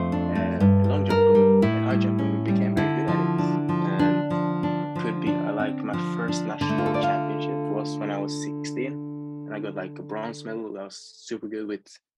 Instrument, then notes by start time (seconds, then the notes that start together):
nylon-string guitar
Already playing: F2 A3 C5
0.12 D4
0.35 A3
0.60 G2
0.84 G3
1.09 D4 A#4
1.35 G3
1.62 A2 E4
1.90 G3
2.19 C#4
2.48 G3
2.77 D3 E4
3.08 F3
3.38 D4
3.69 F3
3.99 D4
4.30 F3
4.63 D4
4.95 F3
5.27 D4
5.60 C4
5.93 F3
6.28 D4
6.61 D3
6.69 A3
6.78 F4
6.86 A4
6.94 D5
7.03 F5